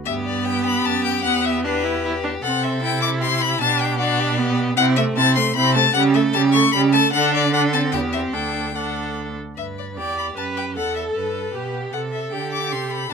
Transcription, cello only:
0.06 0.81 G2 medium
0.85 1.26 F#2 medium
1.25 2.43 E2 medium
2.44 3.58 C3 medium
3.61 4.75 B2 medium
4.77 5.12 C3 loud
5.16 5.51 C3 medium
5.55 5.90 C3 loud
5.95 6.30 C#3 loud
6.35 6.70 C#3 loud
6.75 7.09 C#3 loud
7.14 7.94 D3 loud
7.93 8.34 E2 medium
8.34 9.35 D2 medium
9.57 9.99 G2 medium
9.97 10.36 E2 medium
10.37 10.78 F#2 medium
10.77 11.16 E2 medium
11.16 11.54 G2 medium
11.55 11.93 B2 medium
11.94 12.32 C3 medium
12.33 12.73 D3 medium
12.72 13.11 C3 medium

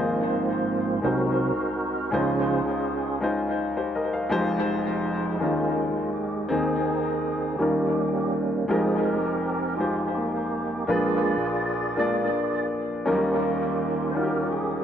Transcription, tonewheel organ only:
0.00 1.00 G#2 soft
0.00 0.99 F3 soft
0.00 1.00 A#3 medium
0.00 1.00 C4 medium
0.00 1.00 F4 medium
1.03 1.52 C3 soft
1.03 1.52 F#3 soft
1.03 1.53 C4 soft
1.03 2.10 D#4 medium
1.03 2.10 F#4 medium
1.03 2.16 A#4 medium
2.13 2.62 C#3 soft
2.13 2.62 F3 soft
2.13 3.19 C#4 medium
2.13 3.19 F4 soft
2.13 3.19 G#4 medium
2.13 2.63 C5 soft
4.31 5.37 F3 soft
4.31 5.38 G#3 soft
4.31 5.38 D#4 medium
5.35 5.42 E4 soft
5.41 5.90 D#3 soft
5.41 6.47 G#3 soft
5.41 5.90 C#4 soft
5.41 6.10 F4 medium
6.13 6.51 G4 medium
6.50 7.56 D#3 soft
6.50 7.57 C4 medium
6.50 7.57 D#4 medium
6.50 7.56 G#4 medium
7.58 8.65 D#3 soft
7.58 8.65 G3 soft
7.58 8.66 A#3 soft
7.58 8.66 C#4 soft
7.58 8.37 G4 medium
8.69 9.18 F3 soft
8.69 9.18 G#3 soft
8.69 9.75 C4 medium
8.69 9.05 D#4 medium
8.69 9.07 G#4 medium
9.05 10.12 D#4 soft
9.05 10.12 G4 soft
9.05 9.75 A#4 medium
9.77 10.15 F4 medium
10.14 10.85 A#3 soft
10.14 10.84 D#4 soft
10.14 10.90 G4 medium
10.88 11.37 A#2 soft
10.88 11.37 G#3 soft
10.88 11.37 D4 soft
10.88 12.67 F4 medium
10.88 12.67 G#4 medium
10.88 12.66 D5 medium
11.97 12.30 A#2 soft
11.97 12.30 G#3 soft
11.97 12.31 D4 soft
13.06 14.83 D#3 soft
13.06 14.12 A#3 soft
13.06 14.83 C#4 medium
13.06 14.12 F4 medium
13.06 14.83 G4 soft
14.09 14.16 C5 medium
14.16 14.50 A#4 medium
14.53 14.83 G#4 medium

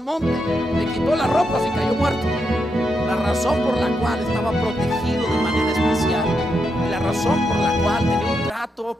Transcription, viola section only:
0.21 0.45 G#3 soft
0.21 0.46 B3 soft
0.46 0.71 G#3 soft
0.46 0.70 B3 soft
0.71 0.96 G#3 soft
0.71 0.96 B3 soft
0.97 1.23 G#3 soft
0.97 1.23 B3 soft
1.23 1.48 A3 soft
1.23 1.48 C#4 soft
1.49 1.73 A3 soft
1.49 1.74 C#4 soft
1.74 1.99 A3 soft
1.74 1.99 C#4 soft
2.00 2.25 A3 soft
2.00 2.24 C#4 soft
2.26 2.50 A3 soft
2.26 2.50 B3 soft
2.51 2.75 A3 soft
2.51 2.75 B3 soft
2.76 3.01 A3 soft
2.76 3.01 B3 soft
3.02 3.25 A3 soft
3.02 3.25 B3 soft
3.26 3.50 A3 soft
3.26 3.50 B3 soft
3.51 3.75 A3 soft
3.51 3.76 B3 soft
3.76 4.00 A3 soft
3.76 4.00 B3 soft
4.01 4.26 A3 soft
4.01 4.26 B3 soft
4.27 4.52 G#3 soft
4.27 4.52 B3 soft
4.53 4.76 G#3 soft
4.53 4.76 B3 soft
4.77 5.01 G#3 soft
4.77 5.02 B3 soft
5.03 5.27 G#3 soft
5.03 5.27 B3 soft
5.27 5.50 A3 soft
5.27 5.51 D#4 soft
5.51 5.75 A3 soft
5.51 5.76 D#4 soft
5.77 6.00 A3 soft
5.77 6.00 D#4 soft
6.01 6.25 A3 soft
6.01 6.25 D#4 soft
6.26 6.50 G#3 soft
6.26 6.50 B3 soft
6.51 6.74 G#3 soft
6.51 6.75 B3 soft
6.76 7.00 G#3 soft
6.76 6.99 B3 soft
7.00 7.24 G#3 soft
7.00 7.24 B3 soft
7.25 7.50 G#3 soft
7.25 7.50 B3 soft
7.51 7.74 G#3 soft
7.51 7.75 B3 soft
7.75 8.00 G#3 soft
7.75 8.00 B3 soft
8.01 8.24 G#3 soft
8.01 8.24 B3 soft
8.25 8.50 G#3 soft
8.25 8.50 B3 soft

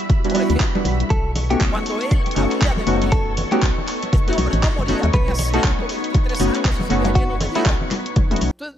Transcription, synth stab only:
0.24 0.32 G3 medium
0.24 0.33 B3 medium
0.24 0.33 D4 medium
0.24 0.33 E4 medium
0.24 0.33 F#4 medium
0.34 0.71 G3 medium
0.34 0.71 B3 medium
0.34 0.71 D4 medium
0.34 0.71 E4 medium
0.34 0.71 F#4 loud
0.74 1.09 G3 medium
0.74 1.09 B3 medium
0.74 1.09 D4 medium
0.74 1.09 E4 medium
0.74 1.09 F#4 medium
1.49 2.33 A3 medium
1.49 2.34 B3 medium
1.49 2.34 C#4 medium
1.49 2.34 D#4 medium
1.49 2.34 F#4 loud
2.36 2.84 A3 medium
2.36 2.84 B3 medium
2.36 2.84 C#4 medium
2.36 2.84 D#4 medium
2.36 2.84 F#4 loud
2.86 3.48 A3 loud
2.86 3.48 B3 medium
2.86 3.49 C#4 medium
2.86 3.49 D#4 medium
2.86 3.49 F#4 loud
3.52 3.64 A3 loud
3.52 3.64 B3 medium
3.52 3.64 C#4 medium
3.52 3.64 D#4 medium
3.52 3.64 F#4 loud
4.27 4.85 A3 medium
4.27 4.86 B3 medium
4.27 4.86 C#4 medium
4.27 4.86 D#4 medium
4.27 4.86 F#4 medium
4.88 5.04 A3 medium
4.88 5.04 B3 medium
4.88 5.05 C#4 medium
4.88 5.05 D#4 medium
4.88 5.05 F#4 medium
5.53 6.37 A3 medium
5.53 6.37 B3 medium
5.53 6.37 C#4 medium
5.53 6.37 D#4 medium
5.53 6.38 F#4 loud
6.39 6.87 A3 medium
6.39 6.88 B3 medium
6.39 6.88 C#4 medium
6.39 6.88 D#4 medium
6.39 6.88 F#4 loud
6.89 7.51 A3 loud
6.89 7.52 B3 medium
6.89 7.52 C#4 medium
6.89 7.52 D#4 loud
6.89 7.52 F#4 loud
7.55 7.67 A3 loud
7.55 7.67 B3 medium
7.55 7.68 C#4 medium
7.55 7.68 D#4 medium
7.55 7.68 F#4 loud
8.30 8.51 A3 medium
8.30 8.51 B3 medium
8.30 8.51 C#4 medium
8.30 8.51 D#4 medium
8.30 8.51 F#4 medium

